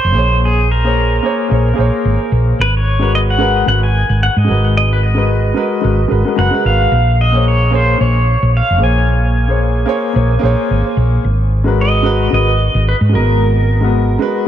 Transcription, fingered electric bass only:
0, 0, Header, 1, 2, 480
1, 0, Start_track
1, 0, Key_signature, -5, "minor"
1, 0, Tempo, 540541
1, 386, Time_signature, 4, 2, 24, 8
1, 12850, End_track
2, 0, Start_track
2, 0, Title_t, "Fingered electric bass"
2, 0, Program_c, 0, 33
2, 37, Note_on_c, 0, 29, 84
2, 137, Note_off_c, 0, 29, 0
2, 137, Note_on_c, 0, 34, 93
2, 1048, Note_off_c, 0, 34, 0
2, 1341, Note_on_c, 0, 34, 79
2, 1517, Note_off_c, 0, 34, 0
2, 1584, Note_on_c, 0, 34, 71
2, 1677, Note_off_c, 0, 34, 0
2, 1820, Note_on_c, 0, 32, 76
2, 1915, Note_off_c, 0, 32, 0
2, 2059, Note_on_c, 0, 34, 89
2, 2236, Note_off_c, 0, 34, 0
2, 2300, Note_on_c, 0, 32, 88
2, 3210, Note_off_c, 0, 32, 0
2, 3260, Note_on_c, 0, 32, 76
2, 3570, Note_off_c, 0, 32, 0
2, 3635, Note_on_c, 0, 32, 85
2, 3793, Note_off_c, 0, 32, 0
2, 3875, Note_on_c, 0, 44, 88
2, 3981, Note_on_c, 0, 32, 88
2, 3995, Note_off_c, 0, 44, 0
2, 4891, Note_off_c, 0, 32, 0
2, 5187, Note_on_c, 0, 32, 80
2, 5361, Note_off_c, 0, 32, 0
2, 5427, Note_on_c, 0, 32, 74
2, 5519, Note_off_c, 0, 32, 0
2, 5663, Note_on_c, 0, 30, 82
2, 5757, Note_off_c, 0, 30, 0
2, 5905, Note_on_c, 0, 32, 85
2, 6080, Note_off_c, 0, 32, 0
2, 6141, Note_on_c, 0, 34, 95
2, 7051, Note_off_c, 0, 34, 0
2, 7107, Note_on_c, 0, 34, 72
2, 7413, Note_off_c, 0, 34, 0
2, 7481, Note_on_c, 0, 34, 86
2, 7636, Note_off_c, 0, 34, 0
2, 7727, Note_on_c, 0, 29, 88
2, 7831, Note_off_c, 0, 29, 0
2, 7831, Note_on_c, 0, 34, 92
2, 8736, Note_off_c, 0, 34, 0
2, 9019, Note_on_c, 0, 34, 82
2, 9196, Note_off_c, 0, 34, 0
2, 9261, Note_on_c, 0, 34, 76
2, 9356, Note_off_c, 0, 34, 0
2, 9505, Note_on_c, 0, 32, 85
2, 9598, Note_off_c, 0, 32, 0
2, 9740, Note_on_c, 0, 34, 91
2, 9917, Note_off_c, 0, 34, 0
2, 9984, Note_on_c, 0, 32, 92
2, 10892, Note_off_c, 0, 32, 0
2, 10942, Note_on_c, 0, 32, 73
2, 11251, Note_off_c, 0, 32, 0
2, 11317, Note_on_c, 0, 32, 90
2, 11474, Note_off_c, 0, 32, 0
2, 11552, Note_on_c, 0, 44, 89
2, 11662, Note_on_c, 0, 32, 93
2, 11676, Note_off_c, 0, 44, 0
2, 12571, Note_off_c, 0, 32, 0
2, 12850, End_track
0, 0, End_of_file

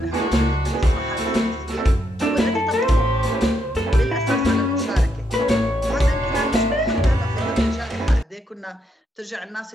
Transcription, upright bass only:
0, 0, Header, 1, 2, 480
1, 0, Start_track
1, 0, Tempo, 517598
1, 771, Time_signature, 4, 2, 24, 8
1, 7628, End_track
2, 0, Start_track
2, 0, Title_t, "Upright bass"
2, 0, Program_c, 0, 32
2, 0, Note_on_c, 0, 40, 80
2, 141, Note_off_c, 0, 40, 0
2, 283, Note_on_c, 0, 37, 82
2, 618, Note_off_c, 0, 37, 0
2, 769, Note_on_c, 0, 38, 93
2, 1102, Note_off_c, 0, 38, 0
2, 1243, Note_on_c, 0, 38, 87
2, 1578, Note_off_c, 0, 38, 0
2, 1720, Note_on_c, 0, 42, 86
2, 2056, Note_off_c, 0, 42, 0
2, 2198, Note_on_c, 0, 42, 77
2, 2534, Note_off_c, 0, 42, 0
2, 2678, Note_on_c, 0, 33, 95
2, 3015, Note_off_c, 0, 33, 0
2, 3166, Note_on_c, 0, 38, 90
2, 3384, Note_off_c, 0, 38, 0
2, 3476, Note_on_c, 0, 42, 83
2, 3594, Note_off_c, 0, 42, 0
2, 3643, Note_on_c, 0, 45, 93
2, 3978, Note_off_c, 0, 45, 0
2, 4119, Note_on_c, 0, 42, 86
2, 4455, Note_off_c, 0, 42, 0
2, 4605, Note_on_c, 0, 33, 94
2, 4939, Note_off_c, 0, 33, 0
2, 5083, Note_on_c, 0, 33, 100
2, 5569, Note_off_c, 0, 33, 0
2, 5569, Note_on_c, 0, 28, 90
2, 5902, Note_off_c, 0, 28, 0
2, 6044, Note_on_c, 0, 32, 83
2, 6379, Note_off_c, 0, 32, 0
2, 6526, Note_on_c, 0, 33, 88
2, 6860, Note_off_c, 0, 33, 0
2, 7016, Note_on_c, 0, 38, 86
2, 7231, Note_off_c, 0, 38, 0
2, 7328, Note_on_c, 0, 42, 80
2, 7442, Note_off_c, 0, 42, 0
2, 7494, Note_on_c, 0, 45, 80
2, 7628, Note_off_c, 0, 45, 0
2, 7628, End_track
0, 0, End_of_file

